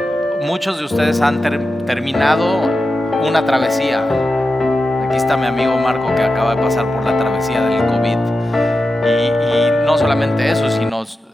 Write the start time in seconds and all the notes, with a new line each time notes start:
Already playing: D3 F3 A3 F4 C5 D5
0.90 G2 F3 A#3
2.14 A1 A2 C#4 A4 E5
2.63 C#4 A4 E5
3.12 C#4 A4 G5
3.62 C#4 A4 E5
4.10 C2 C3 C4 G4 E5
4.60 C4 G4 E5
5.10 C4 G4 E5
5.58 C4 G4 E5
6.07 C2 C3 C4 A4 E5
6.57 C4 A4 E5
7.06 C4 A4 E5
7.54 C4 A4 E5
7.79 A#1 A#2 D4 A#4 F5
8.53 D4 A#4 E5
9.03 D4 A#4 D5
9.51 D4 A#4 D5
10.00 A1 A2 C#4 A4 E5
10.50 C#4 A4 E5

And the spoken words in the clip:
muchos de ustedes han terminado una travesía. Aquí está mi amigo Marco que acaba de pasar por la travesía del COVID. Y, no solamente eso, sino